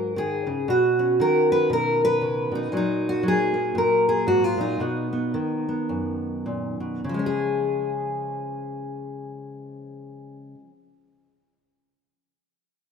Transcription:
steel-string acoustic guitar
Already playing: G#2 F#3 A#4
0.16 D#3 G#4
0.47 C#3
0.68 B2 F#4
0.99 C#4
1.20 D#3 A#4
1.52 B4
1.70 B2 A#4
2.05 B4
2.21 C#3
2.52 B2 D#4
2.72 A#2 F#3 A#3
2.77 D#4
3.09 F#4
3.23 F#3
3.28 G#4
3.54 A#3
3.75 A#2 A#4
4.09 G#4
4.27 G#2 F#4
4.44 F4
4.57 A#2 D#4
4.80 B2 B3
5.13 B3
5.34 D#3
5.69 B3
5.89 F#2
6.46 A#2
6.80 B2
7.04 C#3
7.09 F3
7.14 G#3
7.19 C#4
7.26 G#4

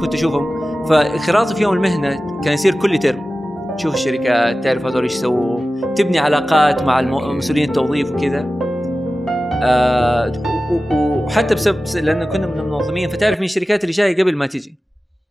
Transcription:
grand piano
Already playing: C3 A3 A#3 A#5 C6
0.05 A#3 D#5
0.17 A#4
0.21 D#3
0.28 C6
0.35 A#3 A#5
0.50 A3 C6
0.62 A#3 D#5
0.73 A#5
0.80 D#3
0.85 C6
0.96 D3 A5
1.08 C6
1.12 A3
1.18 A5
1.27 G3 C6
1.41 A3 F5
1.52 A4
1.57 F3
1.64 C6
1.72 A3
1.77 A5
1.88 G3 C6
2.01 F5
2.05 A3
2.15 A5
2.23 F3
2.27 C6
2.39 D3 G5
2.53 A#5
2.57 G3
2.64 G5
2.73 F3
2.78 A#5
2.91 G3 F5
3.04 F3 G4
3.17 A#5
3.26 G3 G5
3.43 F3 A#5
3.56 F5
3.61 G3
3.69 D5 G5
3.78 F3 A#5
3.94 C3 C5
4.18 C4
4.43 G3
4.66 E3
4.89 C4 A4
5.13 G3
5.36 C3 G4
5.60 C4
5.83 G3 C5
6.08 E3
6.31 C4
6.54 G3 D5
6.77 F2 C5
7.01 A#3
7.23 F3
7.46 C3
7.69 A#3 A4
7.91 F3
8.14 F2 G4
8.37 A#3
8.61 F3 C5
8.84 C3
9.05 A#3
9.27 F3 F5
9.51 D2 F#5
9.75 A3
10.00 A2
10.22 A3
10.45 A2 A5
10.68 A3
10.90 D2 F#5
11.15 A2
11.37 A3 D5
11.61 A2
11.84 A3
12.08 A2 D#5
12.31 D2 D5
12.56 A3
12.79 A2 C5
13.05 A3
13.30 D5

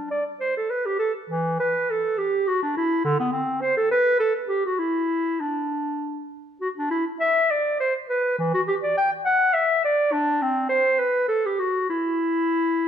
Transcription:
clarinet
0.11 D5
0.40 C5
0.57 A4
0.70 B4
0.86 G4
0.99 A4
1.30 E3
1.60 B4
1.90 A4
2.18 G4
2.47 F#4
2.63 D4
2.77 E4
3.05 D3
3.19 B3
3.32 C4
3.61 C5
3.77 A4
3.91 B4
4.20 A4
4.48 G4
4.65 F#4
4.79 E4
5.40 D4
6.61 F#4
6.78 D4
6.91 E4
7.20 E5
7.51 D5
7.80 C5
8.09 B4
8.38 E3
8.54 F#4
8.68 G4
8.83 D5
8.97 G5
9.25 F#5
9.53 E5
9.84 D5
10.12 D4
10.42 C4
10.69 C5
10.99 B4
11.28 A4
11.46 G4
11.59 F#4
11.89 E4

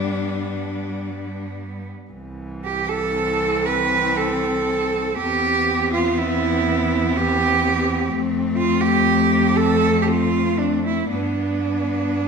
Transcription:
cello
Already playing: G2 G3 B3 D4
2.11 C2 E3
2.64 G4
2.89 A4
3.13 C4
3.65 B4
4.17 A4
5.16 E2 B3 C4 G4
5.93 F4
6.18 E4
7.17 G4
8.10 F2 A3
8.57 F4
8.81 G4
9.56 A4
10.02 G4
10.08 F4
10.59 D4
10.86 E4
11.11 G2 B3 D4

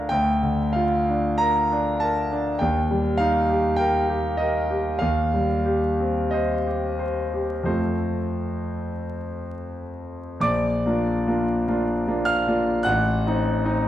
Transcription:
grand piano
Already playing: D4 F4 A#4 F5
0.09 D2 G5
0.43 D3
0.73 F4 F5
1.09 D4
1.38 A#4 A#5
1.72 D4
2.00 A#4 A5
2.32 D4
2.59 D#2 G5
2.91 G3
3.18 D#4 F5
3.50 G4
3.76 A#4 G5
4.09 G4
4.37 A#4 D#5
4.71 G4
4.99 D#2 F5
5.34 G3
5.66 G4
6.00 C4
6.31 C5 D#5
6.67 G4
6.99 C5
7.34 G4
7.63 F2 A3 C4 F4 C5
10.40 A#1 D5 D6
10.86 A#3 D4 F4
11.27 A#3 D4 F4
11.68 A#3 D4 F4
12.07 A#3 D4 F4
12.25 F5 F6
12.48 A#3 D4 F4
12.83 A1 F#5 F#6
13.26 C4 D#4
13.65 C4 D#4

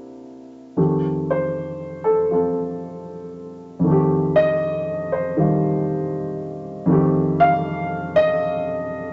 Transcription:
upright piano
Already playing: C3 A#3 D4 E4 E5
0.77 F2 D#3 A3 G4
1.30 C5
2.04 A4
2.31 F3 C4 A4
3.79 F2
3.84 D#3 A3
3.91 G4
4.36 D#5
5.12 C5
5.37 D#3 G3 F4
6.86 F2 D#3 A3
6.91 G4
7.40 F5
8.16 D#5

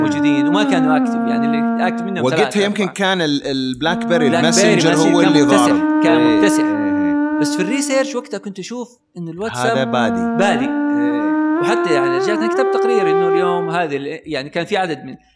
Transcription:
duduk
Already playing: D#4
0.10 D4
0.58 C4
1.05 A#3
3.85 A#3
4.80 D4
5.78 D#4
6.75 D4
9.67 A#3
10.63 D4
11.11 D#4
11.58 F4
12.19 G4
12.26 F4
12.35 D#4
12.43 F4
12.54 G4

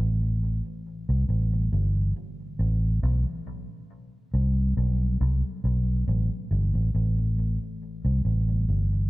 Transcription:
fingered electric bass
0.00 A1
1.09 C2
1.29 A1
1.73 G1
2.59 A1
3.03 B1
4.34 C2
4.77 B1
5.21 C2
5.64 B1
6.08 A1
6.51 G1
6.74 A1
6.95 A1
8.05 C2
8.25 A1
8.68 G1

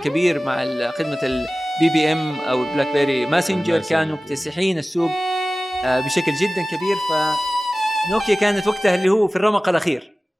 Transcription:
violin
Already playing: F#4
0.11 D5
1.04 E5
1.48 F#5
2.34 D4 A4
4.99 F#4 F#5
5.86 A5
6.82 B5
7.74 A5
8.20 G5

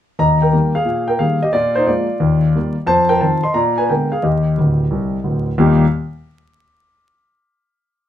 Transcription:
grand piano
0.19 D#2 D#5 A#5
0.42 A#4 G5
0.53 D#3 G3 A#3
0.75 G#4 F5
0.85 A#2
1.08 A#4 G5
1.19 D#3 G3 A#3 G#4 F5
1.43 G4 D#5
1.53 A#2 F4 D5
1.75 D#4 C5
1.86 F3 G#3 A#3 F4 D5
2.20 D#2
2.55 D#3 G3 A#3
2.87 F2 C5 A5
3.09 A#4 G5
3.21 D#3 F3 C4 C5 A5
3.43 D#5 C6
3.54 A#2 D5 A#5
3.78 B4 G#5
3.89 D3 G#3 B3 A#4 G5
4.12 G#4 F5
4.23 D#2 G4 D#5
4.57 D1 D2
4.91 C2
5.24 D1 D2
5.58 D#2 A#2 G3 A#3 D#4 G4

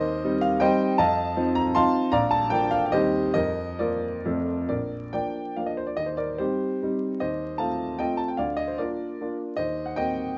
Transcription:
grand piano
Already playing: D#2 A#4 C5 D#5
0.24 G3 C4 D#4
0.41 F5
0.60 G3 C4 D#4 C5 D#5 G5
0.98 F2 D#5 F5 A5
1.36 F3 C4 D#4
1.55 A#5
1.75 F3 C4 D#4 F5 A5 C6
2.12 A#1 D5 F5 A#5
2.31 A5
2.50 F3 A#3 D4 G5
2.71 F5
2.86 F5
2.92 D#2 G3 C4 D#4 G4 C5 D#5
3.34 F2 A#4 D#5
3.79 F3 A#3 F4 A#4 D5
4.25 F2 F3 A3 C4
4.69 A#1 A#4 D5
5.13 F3 A#3 D4 D5 G5
5.56 F3 A#3 D4 F5
5.66 D#5
5.77 C5
5.87 D5
5.97 D#2 D#5
6.06 C5
6.17 A#4 D5
6.38 G3 C4 D#4 G4 C5
6.82 G3 C4 D#4
7.20 D#2 C5 D#5
7.58 A3 C4 F4 F5 A5
7.99 A3 C4 F4 D#5 G5
8.17 A5
8.28 G5
8.37 D2 D5 F5
8.57 D#5
8.68 C5
8.78 A#3 D4 F4 A#4 D5
9.21 A#3 D4 F4
9.57 D#2 C5 D#5
9.86 F#5
9.96 A#3 C4 F#4 D#5 G5

